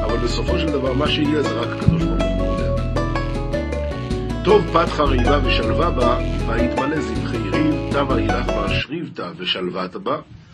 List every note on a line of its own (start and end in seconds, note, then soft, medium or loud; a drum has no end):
0.00 0.41 E1 loud
0.00 0.46 B2 medium
0.00 0.46 D3 medium
0.00 0.46 G#3 medium
0.00 0.47 B3 medium
0.00 0.27 E4 medium
0.00 0.47 E4 medium
0.09 0.82 D5 medium
0.09 high conga soft
0.09 claves medium
0.09 maracas soft
0.29 0.47 G#4 medium
0.29 cowbell medium
0.29 high conga medium
0.29 short guiro medium
0.29 maracas medium
0.47 0.83 D2 loud
0.47 0.65 D3 medium
0.47 0.66 G#3 medium
0.47 0.66 B3 medium
0.47 0.85 D4 loud
0.47 0.66 E4 medium
0.47 cowbell medium
0.47 high conga soft
0.47 short guiro medium
0.47 maracas soft
0.66 muted nylon-string guitar stroke medium
0.66 cowbell loud
0.66 high conga soft
0.66 long guiro medium
0.66 claves medium
0.66 maracas medium
0.85 1.03 B1 medium
0.85 1.03 A3 medium
0.85 1.04 C#4 medium
0.85 1.04 F#4 medium
0.85 1.23 F#4 medium
0.85 high conga soft
0.85 maracas soft
1.04 1.94 A1 medium
1.04 1.42 D3 medium
1.04 1.42 A3 medium
1.04 1.42 C#4 medium
1.04 1.43 F#4 medium
1.04 cowbell medium
1.04 high conga medium
1.04 short guiro medium
1.04 maracas medium
1.24 1.61 E4 loud
1.24 cowbell medium
1.24 high conga loud
1.24 short guiro medium
1.24 maracas soft
1.42 1.99 E3 medium
1.42 1.99 G#3 medium
1.42 2.00 C#4 medium
1.42 1.99 E4 medium
1.42 1.98 C#5 loud
1.42 cowbell loud
1.42 long guiro medium
1.42 claves medium
1.42 maracas medium
1.62 2.00 G#4 medium
1.62 high conga soft
1.62 maracas soft
1.81 cowbell medium
1.81 high conga loud
1.81 short guiro medium
1.81 maracas medium
2.00 2.53 F#1 loud
2.00 2.19 G#3 medium
2.00 2.18 C#4 medium
2.00 2.18 E4 medium
2.00 2.38 E5 medium
2.00 high conga soft
2.00 short guiro medium
2.00 maracas soft
2.19 2.99 E5 loud
2.19 muted nylon-string guitar stroke medium
2.19 cowbell loud
2.19 high conga soft
2.19 low conga loud
2.19 long guiro medium
2.19 claves medium
2.19 maracas medium
2.38 2.56 E3 medium
2.38 2.56 A3 medium
2.38 2.57 C#4 medium
2.38 2.56 F#4 medium
2.38 2.76 C#5 medium
2.38 high conga soft
2.38 low conga medium
2.38 maracas soft
2.57 3.47 E1 medium
2.57 2.94 E3 medium
2.57 2.95 A3 medium
2.57 2.95 C#4 medium
2.57 2.95 F#4 medium
2.57 cowbell medium
2.57 high conga medium
2.57 short guiro medium
2.57 claves medium
2.57 maracas medium
2.76 2.96 E5 medium
2.76 cowbell medium
2.76 high conga medium
2.76 short guiro medium
2.76 maracas soft
2.95 3.52 B2 medium
2.95 3.52 D3 medium
2.95 3.52 G#3 medium
2.95 3.52 B3 medium
2.95 3.51 E4 medium
2.95 3.33 E4 medium
2.95 3.14 D5 loud
2.95 cowbell loud
2.95 long guiro medium
2.95 maracas medium
3.15 3.87 C#5 medium
3.15 high conga soft
3.15 claves medium
3.15 maracas soft
3.33 3.53 G#4 medium
3.33 cowbell medium
3.33 high conga medium
3.33 short guiro medium
3.33 maracas medium
3.52 3.88 D2 loud
3.52 3.71 D3 medium
3.52 3.72 G#3 medium
3.52 3.72 B3 medium
3.52 3.90 D4 loud
3.52 3.71 E4 medium
3.52 cowbell medium
3.52 high conga soft
3.52 short guiro medium
3.52 maracas soft
3.70 muted nylon-string guitar stroke medium
3.70 cowbell loud
3.70 high conga soft
3.70 long guiro medium
3.70 claves medium
3.70 maracas medium
3.91 4.09 B1 medium
3.91 4.09 A3 medium
3.91 4.09 C#4 medium
3.91 4.09 F#4 medium
3.91 4.28 F#4 medium
3.91 high conga soft
3.91 maracas soft
4.10 4.99 A1 medium
4.10 4.47 D3 medium
4.10 4.47 A3 medium
4.10 4.47 C#4 medium
4.10 4.48 F#4 medium
4.10 cowbell medium
4.10 high conga medium
4.10 short guiro medium
4.10 maracas medium
4.28 4.67 E4 medium
4.28 cowbell medium
4.28 high conga medium
4.28 short guiro medium
4.28 maracas soft
4.47 5.04 E3 medium
4.47 5.04 G#3 medium
4.47 5.04 C#4 medium
4.47 5.04 E4 medium
4.47 5.03 C#5 medium
4.47 cowbell loud
4.47 long guiro medium
4.47 claves medium
4.47 maracas medium
4.68 5.05 G#4 medium
4.68 high conga soft
4.68 maracas soft
4.86 cowbell medium
4.86 high conga loud
4.86 short guiro medium
4.86 maracas medium
5.05 5.59 F#1 loud
5.05 5.24 G#3 medium
5.05 5.24 C#4 medium
5.05 5.24 E4 medium
5.05 5.43 E5 medium
5.05 high conga soft
5.05 short guiro medium
5.05 maracas soft
5.18 5.25 G#5 medium
5.23 5.98 F#5 loud
5.23 muted nylon-string guitar stroke medium
5.23 cowbell loud
5.23 high conga soft
5.23 low conga medium
5.23 long guiro medium
5.23 claves medium
5.23 maracas medium
5.42 5.62 E3 medium
5.42 5.62 A3 medium
5.42 5.62 C#4 medium
5.42 5.61 F#4 medium
5.42 5.81 C#5 medium
5.42 maracas soft
5.62 6.52 E1 medium
5.62 6.00 E3 medium
5.62 6.00 A3 soft
5.62 6.01 C#4 medium
5.62 6.01 F#4 medium
5.62 cowbell medium
5.62 high conga loud
5.62 short guiro medium
5.62 claves medium
5.62 maracas medium
5.81 6.01 E5 medium
5.81 cowbell medium
5.81 high conga medium
5.81 short guiro medium
5.81 maracas soft
6.00 6.57 B2 medium
6.00 6.58 D3 medium
6.00 6.58 G#3 medium
6.00 6.57 B3 medium
6.00 6.38 E4 medium
6.00 6.57 E4 medium
6.00 6.55 E5 loud
6.00 cowbell loud
6.00 high conga soft
6.00 long guiro medium
6.00 maracas medium
6.19 high conga soft
6.19 claves medium
6.19 maracas soft
6.38 6.58 G#4 medium
6.38 cowbell medium
6.38 high conga medium
6.38 short guiro medium
6.38 maracas medium
6.57 7.11 D2 loud
6.57 6.76 D3 medium
6.57 6.77 G#3 medium
6.57 6.76 B3 medium
6.57 6.95 D4 loud
6.57 6.76 E4 medium
6.57 cowbell medium
6.57 high conga soft
6.57 short guiro medium
6.57 maracas soft
6.76 7.50 A5 loud
6.76 muted nylon-string guitar stroke medium
6.76 cowbell loud
6.76 high conga soft
6.76 long guiro medium
6.76 claves medium
6.76 maracas medium
6.96 7.13 A3 medium
6.96 7.14 C#4 medium
6.96 7.14 F#4 medium
6.96 7.33 F#4 medium
6.96 high conga soft
6.96 maracas soft
7.14 8.04 A1 medium
7.14 7.52 D3 medium
7.14 7.52 A3 medium
7.14 7.52 C#4 medium
7.14 7.53 F#4 medium
7.14 cowbell medium
7.14 high conga medium
7.14 short guiro medium
7.14 maracas medium
7.34 7.71 E4 loud
7.34 cowbell medium
7.34 high conga medium
7.34 short guiro medium
7.34 maracas soft
7.53 8.09 E3 medium
7.53 8.10 G#3 medium
7.53 8.10 C#4 medium
7.53 8.08 E4 medium
7.53 8.32 C#5 loud
7.53 cowbell loud
7.53 high conga soft
7.53 long guiro medium
7.53 claves medium
7.53 maracas medium
7.71 8.09 G#4 medium
7.71 high conga soft
7.71 maracas soft
7.91 cowbell medium
7.91 high conga loud
7.91 short guiro medium
7.91 maracas medium
8.09 8.63 F#1 loud
8.09 8.28 G#3 medium
8.09 8.28 C#4 medium
8.09 8.28 E4 medium
8.09 8.47 E5 medium
8.09 high conga soft
8.09 short guiro medium
8.09 maracas soft
8.28 8.48 F#5 loud
8.28 muted nylon-string guitar stroke medium
8.28 cowbell loud
8.28 high conga soft
8.28 low conga medium
8.28 long guiro medium
8.28 claves medium
8.28 maracas medium
8.47 8.66 E3 medium
8.47 8.66 A3 medium
8.47 8.66 C#4 medium
8.47 8.66 F#4 medium
8.47 8.83 C#5 medium
8.47 8.83 E5 loud
8.47 high conga soft
8.47 low conga medium
8.47 maracas soft
8.67 8.83 E1 medium
8.67 8.83 E3 medium
8.67 8.83 A3 medium
8.67 8.83 C#4 medium
8.67 8.83 F#4 medium
8.67 cowbell medium
8.67 high conga medium
8.67 short guiro medium
8.67 claves medium
8.67 maracas medium